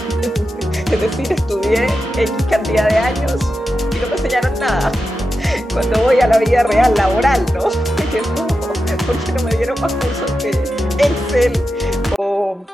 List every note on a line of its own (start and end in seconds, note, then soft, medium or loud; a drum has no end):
0.00 1.34 A#3 medium
0.00 1.36 D#4 medium
0.00 1.36 F#4 medium
0.00 0.37 A#4 loud
0.10 0.20 D#2 loud
0.10 closed hi-hat medium
0.23 closed hi-hat medium
0.23 cabasa medium
0.36 0.45 D#2 medium
0.36 0.63 G#4 loud
0.36 kick loud
0.36 closed hi-hat loud
0.36 cabasa soft
0.49 cabasa soft
0.61 0.80 D#2 loud
0.61 0.86 F#4 medium
0.61 closed hi-hat medium
0.74 closed hi-hat medium
0.74 cabasa medium
0.87 1.06 D#2 loud
0.87 1.22 F#4 medium
0.87 kick loud
0.87 snare loud
0.87 closed hi-hat loud
0.87 cabasa soft
0.99 cabasa soft
1.12 1.31 D#2 medium
1.12 closed hi-hat medium
1.25 closed hi-hat medium
1.25 cabasa medium
1.37 1.47 C#2 loud
1.37 3.39 G#3 medium
1.37 3.39 C4 medium
1.37 5.40 C#4 medium
1.37 3.39 F4 medium
1.37 2.41 A#4 loud
1.37 3.39 C5 loud
1.37 kick loud
1.37 closed hi-hat loud
1.37 cabasa soft
1.50 cabasa soft
1.63 1.73 C#2 medium
1.63 closed hi-hat medium
1.76 1.85 C#2 medium
1.76 closed hi-hat medium
1.76 cabasa medium
1.88 1.98 C#2 loud
1.88 kick loud
1.88 snare loud
1.88 closed hi-hat medium
1.88 cabasa soft
2.01 cabasa soft
2.14 2.23 C#2 loud
2.14 closed hi-hat medium
2.27 closed hi-hat medium
2.27 cabasa medium
2.39 2.49 C#2 medium
2.39 2.64 G#4 loud
2.39 kick loud
2.39 closed hi-hat medium
2.39 cabasa soft
2.52 cabasa soft
2.65 2.84 C#2 loud
2.65 2.92 D#4 medium
2.65 closed hi-hat medium
2.77 closed hi-hat medium
2.77 cabasa medium
2.90 3.09 C#2 loud
2.90 3.28 F4 loud
2.90 kick loud
2.90 snare loud
2.90 closed hi-hat loud
2.90 cabasa soft
3.03 cabasa soft
3.16 3.35 C#2 medium
3.16 closed hi-hat medium
3.28 closed hi-hat medium
3.28 cabasa medium
3.41 3.51 F#1 loud
3.41 5.42 F#4 medium
3.41 4.39 A#4 loud
3.41 5.42 A#4 loud
3.41 kick loud
3.41 closed hi-hat medium
3.41 cabasa medium
3.54 cabasa soft
3.66 3.76 F#1 medium
3.66 closed hi-hat medium
3.79 3.89 F#1 medium
3.79 closed hi-hat medium
3.79 cabasa medium
3.92 4.01 F#1 medium
3.92 kick loud
3.92 snare loud
3.92 closed hi-hat medium
3.92 cabasa soft
4.05 cabasa soft
4.17 4.27 F#1 loud
4.17 closed hi-hat medium
4.30 closed hi-hat medium
4.30 cabasa medium
4.43 4.52 F#1 medium
4.43 4.95 G#4 loud
4.43 kick loud
4.43 closed hi-hat medium
4.43 cabasa soft
4.56 cabasa soft
4.68 4.87 F#1 medium
4.68 closed hi-hat medium
4.81 closed hi-hat medium
4.81 cabasa medium
4.94 5.03 F#1 loud
4.94 5.32 F#4 loud
4.94 kick loud
4.94 snare loud
4.94 closed hi-hat medium
4.94 cabasa soft
5.06 cabasa soft
5.19 5.38 F#1 loud
5.19 closed hi-hat medium
5.32 closed hi-hat medium
5.32 cabasa medium
5.44 5.54 A#1 loud
5.44 7.46 G#3 medium
5.44 9.47 A#3 medium
5.44 7.46 C#4 medium
5.44 7.46 F4 medium
5.44 6.48 A#4 loud
5.44 7.46 A#4 loud
5.44 kick loud
5.44 closed hi-hat medium
5.44 cabasa medium
5.57 cabasa soft
5.70 5.79 A#1 medium
5.70 closed hi-hat medium
5.83 5.92 A#1 medium
5.83 closed hi-hat medium
5.83 cabasa medium
5.95 6.05 A#1 medium
5.95 kick loud
5.95 snare loud
5.95 clap medium
5.95 closed hi-hat medium
5.95 cabasa soft
6.08 cabasa soft
6.21 6.30 A#1 loud
6.21 closed hi-hat medium
6.33 closed hi-hat medium
6.33 cabasa medium
6.46 6.56 A#1 medium
6.46 6.71 G#4 loud
6.46 kick loud
6.46 closed hi-hat medium
6.46 cabasa medium
6.59 cabasa soft
6.71 6.91 A#1 loud
6.71 6.99 D#4 medium
6.71 closed hi-hat medium
6.84 closed hi-hat medium
6.84 cabasa medium
6.97 7.16 A#1 loud
6.97 7.35 F4 loud
6.97 kick loud
6.97 snare loud
6.97 clap medium
6.97 closed hi-hat medium
6.97 cabasa soft
7.10 cabasa soft
7.22 7.41 A#1 medium
7.22 closed hi-hat medium
7.35 closed hi-hat medium
7.35 cabasa medium
7.48 7.57 D#2 loud
7.48 9.49 D#4 medium
7.48 9.49 F#4 loud
7.48 8.46 A#4 loud
7.48 kick loud
7.48 closed hi-hat medium
7.48 cabasa medium
7.60 cabasa soft
7.73 7.83 D#2 medium
7.73 closed hi-hat medium
7.86 7.95 D#2 medium
7.86 closed hi-hat medium
7.86 cabasa medium
7.98 8.08 D#2 medium
7.98 kick loud
7.98 snare loud
7.98 clap loud
7.98 closed hi-hat medium
7.98 cabasa medium
8.11 cabasa soft
8.24 8.34 D#2 loud
8.24 closed hi-hat medium
8.37 closed hi-hat medium
8.37 cabasa medium
8.49 8.59 D#2 medium
8.49 8.77 G#4 loud
8.49 kick loud
8.49 closed hi-hat medium
8.49 cabasa medium
8.62 cabasa soft
8.75 8.94 D#2 loud
8.75 9.00 F#4 loud
8.75 closed hi-hat medium
8.88 closed hi-hat medium
8.88 cabasa medium
9.00 9.19 D#2 loud
9.00 9.36 F#4 loud
9.00 kick loud
9.00 snare loud
9.00 clap medium
9.00 closed hi-hat medium
9.00 cabasa medium
9.13 cabasa soft
9.26 9.45 D#2 medium
9.26 closed hi-hat medium
9.38 closed hi-hat medium
9.38 cabasa medium
9.51 9.61 C#2 loud
9.51 11.53 G#3 medium
9.51 11.53 C#4 medium
9.51 11.53 F4 medium
9.51 11.53 C#5 loud
9.51 10.49 C#5 loud
9.51 kick loud
9.51 closed hi-hat medium
9.51 cabasa medium
9.64 cabasa soft
9.77 9.86 C#2 medium
9.77 closed hi-hat medium
9.89 9.99 C#2 medium
9.89 closed hi-hat medium
9.89 cabasa medium
10.02 10.12 C#2 loud
10.02 kick loud
10.02 snare loud
10.02 clap loud
10.02 closed hi-hat medium
10.02 cabasa medium
10.15 cabasa soft
10.27 10.37 C#2 loud
10.27 closed hi-hat medium
10.40 closed hi-hat medium
10.40 cabasa medium
10.53 10.62 C#2 medium
10.53 10.80 C5 loud
10.53 kick loud
10.53 closed hi-hat medium
10.53 cabasa medium
10.66 cabasa soft
10.78 10.97 C#2 loud
10.78 11.05 F#4 loud
10.78 closed hi-hat medium
10.91 closed hi-hat medium
10.91 cabasa medium
11.04 11.23 C#2 loud
11.04 11.42 G#4 loud
11.04 kick loud
11.04 snare loud
11.04 clap loud
11.04 closed hi-hat medium
11.04 cabasa medium
11.16 cabasa soft
11.29 11.48 C#2 medium
11.29 closed hi-hat medium
11.42 closed hi-hat medium
11.42 cabasa medium
11.55 11.64 F#1 loud
11.55 12.15 C#4 medium
11.55 12.15 F#4 medium
11.55 12.15 A#4 loud
11.55 kick loud
11.55 closed hi-hat loud
11.55 cabasa medium
11.67 cabasa soft
11.80 11.90 F#1 medium
11.80 closed hi-hat medium
11.93 12.02 F#1 medium
11.93 closed hi-hat medium
11.93 cabasa medium
12.05 12.15 F#1 medium
12.05 kick loud
12.05 snare loud
12.05 clap loud
12.05 closed hi-hat loud
12.05 cabasa medium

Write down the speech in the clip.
es decir, estudié X cantidad de años y no me enseñaron nada. Cuando voy a la vida real, laboral, ¿no? que es como, ¿por qué no me dieron más cursos de Excel? O,